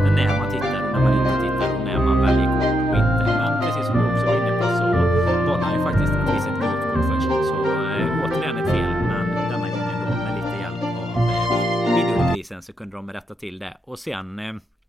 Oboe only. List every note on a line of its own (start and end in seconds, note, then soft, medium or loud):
0.00 0.63 B4 medium
0.62 0.93 D5 medium
0.94 1.65 C5 medium
1.94 2.28 D#5 medium
2.26 2.95 G5 medium
2.93 3.62 F5 medium
3.61 3.93 D#5 medium
3.94 4.63 D5 medium
4.61 4.95 F5 medium
4.93 5.63 D5 medium
5.62 5.95 C5 medium
5.94 6.63 A#4 medium
6.61 6.97 D5 medium
6.95 7.64 C5 medium
7.64 8.00 A#4 medium
7.98 8.30 A4 medium
8.31 8.69 G4 soft
8.67 9.02 A4 soft
9.02 9.48 A4 soft
9.74 10.78 A#4 soft
11.16 12.20 D5 soft
12.19 12.36 D#5 soft